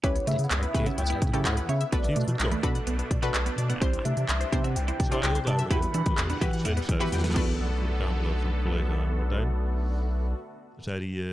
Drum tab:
CC |--------------------------------|--------------------------------|--------------------------------|----------------------------x---|
HH |x-x-x-x-x-x-x-x-x-x-x-x-x-x-x-x-|x-x-x-x-x-x-x-x-x-x-x-x-x-x-x-x-|x-x-x-x-x-x-x-x-x-x-x-x-x-x-x-x-|x-x-x-x-x-x-x-x-x-x-x-x-x-x-----|
CP |--------x---------------x-------|--------x---------------x-------|--------x---------------x-------|--------x-----------------------|
SD |--------------------------------|--------------------------------|--------------------------------|------------------------oooo----|
BD |o-----------o-------o-----------|o-----------o-------o-----------|o-----------o-------o-----------|o-----o-----o-------o-------o---|

CC |--------------------------------|--------------------------------|
HH |--------------------------------|--------------------------------|
CP |--------------------------------|--------------------------------|
SD |--------------------------------|--------------------------------|
BD |--------------------------------|--------------------------------|